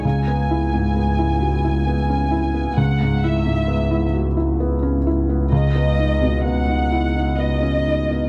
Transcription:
<<
  \new Staff \with { instrumentName = "Violin section" } { \time 3/4 \key cis \minor \tempo 4 = 65 gis''2. | fis''8 e''4 r4. | dis''4 fis''4 dis''4 | }
  \new Staff \with { instrumentName = "Felt piano" } { \time 3/4 \key cis \minor cis,16 b16 e'16 gis,16 b16 e'16 fis'16 e'16 b16 cis'16 e'16 b16 | cis,16 gis,16 e'16 gis,16 b16 e'16 fis'16 e'16 b16 cis'16 e'16 b16 | cis,16 b16 dis'16 b,16 b16 dis'16 e'16 dis'16 b16 cis'16 dis'16 b16 | }
  \new Staff \with { instrumentName = "Double bass" } { \clef bass \time 3/4 \key cis \minor cis,2. | cis,2.~ | cis,2. | }
>>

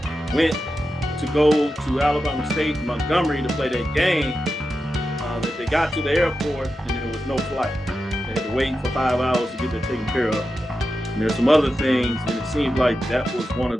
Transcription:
<<
  \new Staff \with { instrumentName = "Clean electric guitar" } { \time 4/4 \key d \major \tempo 4 = 123 d''8 fis''8 d''4 fis'4 e''8 cis''8 | cis''8 fis''8 d''4 fis'4 e''8 cis''8 | cis''8 fis''8 d''4 fis'4 e''8 cis''8 | d''8 g''8 e''4 g'4 e''8 cis''8 |
d''8 g''8 e''4 g'4 e''8 cis''8 | cis''8 fis''8 e''4 g'4 e''8 cis''8 | cis''8 fis''8 e''4 g'4 e''8 cis''8 | }
  \new Staff \with { instrumentName = "Picked electric bass" } { \clef bass \time 4/4 \key d \major e,8. e,,16 r16 e,,16 e,,16 e,,8. d,8 r8 cis,8 | d,8 a,,16 d,4 d,4.~ d,16 d,8 | d8. d,16 r16 d,16 d,16 d,8. a,,8 r8 g,,8 | g,,8 d,16 g,,4 g,,4.~ g,,16 g,,8 |
g,8. g,,16 r16 g,,16 g,,16 g,,8. e,,8 r8 e,8 | a,,8 e,16 a,,4 a,,4.~ a,,16 a,,8 | a,8. a,,16 r16 a,,16 a,,16 a,,8. g,,8 r8 a,,8 | }
  \new DrumStaff \with { instrumentName = "Drums" } \drummode { \time 4/4 <bd cymr>8 <bd cymr>8 <cymr sn>8 <bd cymr>8 <bd cymr>8 cymr8 <cymr sn>8 cymr16 bd16 | <bd cymr>8 <bd cymr>8 <cymr sn>8 <bd cymr>8 <bd cymr>8 cymr8 <cymr sn>8 cymr16 bd16 | <bd cymr>8 <bd cymr>8 <cymr sn>8 <bd cymr>8 <bd cymr>8 cymr8 <cymr sn>8 <cymc bd>8 | r8 <bd cymr>8 <cymr sn>8 <bd cymr>8 <bd cymr>8 cymr8 <cymr sn>8 cymr16 bd16 |
<bd cymr>8 <bd cymr>8 <cymr sn>8 <bd cymr>8 <bd cymr>8 cymr8 <cymr sn>8 cymr16 bd16 | <bd cymr>8 <bd cymr>8 <cymr sn>8 <bd cymr>8 <bd cymr>8 cymr8 <cymr sn>8 cymr16 bd16 | <bd cymr>8 <bd cymr>8 <cymr sn>8 <bd cymr>8 bd8 sn8 sn16 sn16 bd16 bd16 | }
>>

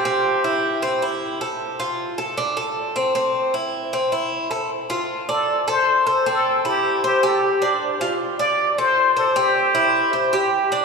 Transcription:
<<
  \new Staff \with { instrumentName = "Muted trumpet" } { \time 4/4 \key d \minor \tempo 4 = 155 g'2.~ g'8 r8 | r1 | r1 | r4. a'4 c''4 a'8 |
a'4 g'4 g'8 a'8 g'8. r16 | r4. d''4 c''4 a'8 | g'2. r4 | }
  \new Staff \with { instrumentName = "Cuban tres" } { \time 4/4 \key d \minor c'4 e'4 c'8 e'4 a'8~ | a'8 f'4 a'8 d'8 a'4 c'8 | c'4 e'4 c'8 e'4 a'8 | r8 f'4 d''4 a'4 c''8 |
c'4 e'4 c''8 g'4 d'8~ | d'8 f'4 d''4 a'4 c''8 | c'4 e'4 c''8 g'4 d'8 | }
>>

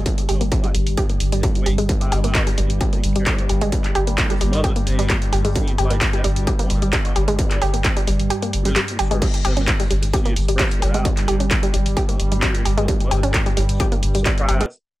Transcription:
<<
  \new Staff \with { instrumentName = "Synth arpeggio sound" } { \clef bass \time 4/4 \key g \minor \tempo 4 = 131 g16 r16 g'16 bes16 r16 g16 g16 r16 g'16 bes16 r16 g16 g16 r16 g'16 aes16 | g16 r16 g'16 bes16 r16 g16 g16 r16 g'16 bes16 r16 g16 g16 r16 g'16 aes16 | g16 r16 g'16 bes16 r16 g16 g16 r16 g'16 bes16 r16 g16 g16 r16 g'16 aes16 | g16 r16 g'16 bes16 r16 g16 g16 r16 g'16 bes16 r16 g16 g16 r16 g'16 aes16 |
g16 r16 g'16 bes16 r16 g16 g16 r16 g'16 bes16 r16 g16 g16 r16 g'16 aes16 | g16 r16 g'16 cis'16 r16 g16 g16 r16 g'16 bes16 r16 g16 g16 r16 g'16 aes16 | g16 r16 g'16 cis'16 r16 g16 g16 r16 g'16 bes16 r16 g16 g16 r16 g'16 aes16 | g16 r16 g'16 cis'16 r16 g16 g16 r16 g'16 bes16 r16 g16 g16 r16 g'16 aes16 | }
  \new Staff \with { instrumentName = "Synth drone" } { \clef bass \time 4/4 \key g \minor <g, g>1~ | <g, g>1~ | <g, g>1~ | <g, g>1~ |
<g, g>1 | <g, g>1~ | <g, g>1~ | <g, g>1 | }
  \new Staff \with { instrumentName = "Sub bass" } { \clef bass \time 4/4 \key g \minor r8 g,,16 g,,16 r8 g,,16 g,,16 r8 g,,16 g,,16 r8 g,,16 g,,16 | r8 g,,16 g,,16 r8 g,,16 g,,16 r8 g,,16 g,,16 r8 g,,16 g,,16 | r8 g,,16 g,,16 r8 g,,16 g,,16 r8 g,,16 g,,16 r8 g,,16 g,,16 | r8 g,,16 g,,16 r8 g,,16 g,,16 r8 g,,16 g,,16 r8 g,,16 g,,16 |
r8 g,,16 g,,16 r8 g,,16 g,,16 r8 g,,16 g,,16 r8 g,,16 g,,16 | r8 g,,16 g,,16 r8 g,,16 g,,16 r8 g,,16 g,,16 r8 g,,16 g,,16 | r8 g,,16 g,,16 r8 g,,16 g,,16 r8 g,,16 g,,16 r8 g,,16 g,,16 | r8 g,,16 g,,16 r8 g,,16 g,,16 r8 g,,16 g,,16 r8 g,,16 g,,16 | }
  \new DrumStaff \with { instrumentName = "Drums" } \drummode { \time 4/4 <hh bd>16 hh16 hho16 hh16 <hh bd>16 hh16 hho16 hho16 <hh bd>16 hh16 hho16 hh16 <hh bd>16 hh16 hho16 hh16 | <hh bd>16 hh16 hho16 hh16 <hc hh bd>16 hh16 hho16 hh16 <hh bd>16 hh16 hho16 hh16 <hc hh bd>16 hh16 hho16 hh16 | <hh bd>16 <hc hh>16 hho16 hh16 <hc hh bd>16 hh16 hho16 hho16 <hh bd>16 hh16 hho16 hh16 <hc hh bd>16 hh16 hho16 hh16 | <hh bd>16 hh16 hho16 hh16 <hc hh bd>16 hh16 hho16 hh16 <hh bd>16 hh16 hho16 hh16 <hc hh bd>16 hh16 hho16 hh16 |
<hh bd>16 <hc hh>16 hho16 hh16 <hc hh bd>16 hh16 hho16 hho16 hh16 hh16 hho16 hh16 <hc hh>16 hh16 hho16 hh16 | <cymc hh bd>16 hh16 hho16 hh16 <hc hh bd>16 hh16 hho16 hh16 <hh bd>16 hh16 hho16 hh16 <hc hh bd>16 hh16 hho16 hh16 | <hh bd>16 <hc hh>16 hho16 hh16 <hc hh bd>16 hh16 hho16 hho16 <hh bd>16 hh16 hho16 hh16 <hc hh bd>16 hh16 hho16 hh16 | <hh bd>16 hh16 hho16 hh16 <hc hh bd>16 hh16 hho16 hh16 <hh bd>16 hh16 hho16 hh16 <hc hh bd>16 hh16 hho16 hh16 | }
>>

